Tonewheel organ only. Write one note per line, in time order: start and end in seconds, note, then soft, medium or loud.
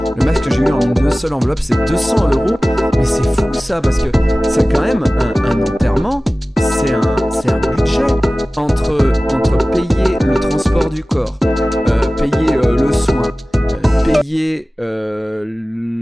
0.00 0.13 A3 medium
0.00 0.13 C4 medium
0.00 0.13 E4 medium
0.00 0.13 A4 loud
0.21 0.48 A3 medium
0.21 0.48 C4 medium
0.21 0.49 E4 medium
0.21 0.49 A4 medium
0.50 0.92 G3 medium
0.50 0.92 B3 medium
0.50 0.93 D4 medium
0.50 0.93 G4 loud
0.96 1.17 G3 medium
0.96 1.17 B3 medium
0.96 1.17 D4 medium
0.96 1.17 G4 medium
1.71 2.55 A3 medium
1.71 2.55 C4 medium
1.71 2.55 E4 medium
1.71 2.56 A4 loud
2.62 2.90 A3 medium
2.62 2.90 C4 medium
2.62 2.91 E4 medium
2.62 2.91 A4 medium
2.92 3.34 G#3 medium
2.92 3.35 B3 medium
2.92 3.35 E4 medium
2.92 3.35 G#4 loud
3.37 3.59 G#3 medium
3.37 3.59 B3 medium
3.37 3.59 E4 medium
3.37 3.60 G#4 medium
3.83 4.05 G#3 medium
3.83 4.05 B3 medium
3.83 4.05 E4 medium
3.83 4.05 G#4 medium
4.13 4.98 A3 medium
4.13 4.98 C4 medium
4.13 4.98 E4 medium
4.13 4.98 A4 loud
5.05 5.33 A3 medium
5.05 5.33 C4 medium
5.05 5.33 E4 medium
5.05 5.33 A4 medium
5.35 5.77 G3 medium
5.35 5.77 B3 medium
5.35 5.77 D4 medium
5.35 5.77 G4 loud
5.81 6.02 G3 medium
5.81 6.02 B3 medium
5.81 6.02 D4 medium
5.81 6.02 G4 medium
6.56 7.40 A3 medium
6.56 7.40 C4 medium
6.56 7.40 E4 medium
6.56 7.41 A4 loud
7.47 7.75 A3 medium
7.47 7.75 C4 medium
7.47 7.76 E4 medium
7.47 7.76 A4 medium
7.78 8.20 G#3 medium
7.78 8.20 B3 medium
7.78 8.20 E4 medium
7.78 8.20 G#4 medium
8.23 8.45 G#3 medium
8.23 8.45 B3 medium
8.23 8.45 E4 medium
8.23 8.45 G#4 medium
8.69 8.90 G#3 medium
8.69 8.90 B3 medium
8.69 8.90 E4 medium
8.69 8.90 G#4 medium
8.99 9.83 A3 medium
8.99 9.83 C4 medium
8.99 9.83 E4 medium
8.99 9.83 A4 medium
9.90 10.18 A3 medium
9.90 10.18 C4 medium
9.90 10.18 E4 medium
9.90 10.18 A4 medium
10.20 10.62 G3 medium
10.20 10.62 B3 medium
10.20 10.62 D4 medium
10.20 10.62 G4 loud
10.66 10.87 G3 medium
10.66 10.87 B3 medium
10.66 10.87 D4 medium
10.66 10.87 G4 medium
11.42 12.25 A3 medium
11.42 12.25 C4 medium
11.42 12.25 E4 medium
11.42 12.26 A4 loud
12.32 12.60 A3 medium
12.32 12.60 C4 medium
12.32 12.60 E4 medium
12.32 12.60 A4 medium
12.63 13.05 G#3 medium
12.63 13.05 B3 medium
12.63 13.05 E4 medium
12.63 13.05 G#4 loud
13.08 13.29 G#3 medium
13.08 13.30 B3 medium
13.08 13.30 E4 medium
13.08 13.30 G#4 medium
13.54 13.75 G#3 medium
13.54 13.75 B3 medium
13.54 13.75 E4 medium
13.54 13.75 G#4 medium
13.84 14.22 A3 medium
13.84 14.22 C4 medium
13.84 14.22 E4 medium
13.84 14.22 A4 loud